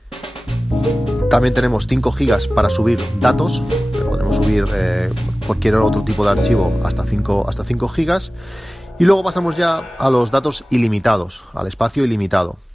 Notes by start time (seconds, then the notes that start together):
0.12 snare
0.23 snare
0.35 snare
0.47 A#1, brush sweep, snare
0.70 C#3 G#3 C4 D#4, kick
0.83 A#4, snare, hi-hat pedal
1.06 G#4, kick, snare
1.19 G1 B4, brush sweep
1.55 snare, hi-hat pedal
1.78 A1
1.91 C2, brush sweep
2.26 A#4, snare, hi-hat pedal
2.50 G#4
2.61 F2 C5, brush sweep
2.98 snare, hi-hat pedal
3.21 C#3 G#3 C4 D#4, snare
3.33 A#1, brush sweep
3.68 B1 A#4, snare, hi-hat pedal
3.92 G#4, snare
4.03 F1 C5, brush sweep
4.07 C#5
4.29 C#3 G#3 C4 D#4
4.42 snare, hi-hat pedal
4.65 snare
4.78 A#1, brush sweep
5.16 snare, hi-hat pedal
5.41 G#1, snare
5.55 F1, brush sweep
5.80 C#3 G#3 C4 D#4
5.95 hi-hat pedal
6.09 snare
6.22 snare
6.30 A#2 G#3
6.36 A#1 A#3 C#4 C#5, kick, crash
6.42 D#4
6.63 cymbal swell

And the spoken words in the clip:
También tenemos 5 gigas para subir datos. Eh, podremos subir eh, cualquier otro tipo de archivo hasta 5 hasta 5 gigas. Y luego pasamos ya a los datos ilimitados, al espacio ilimitado.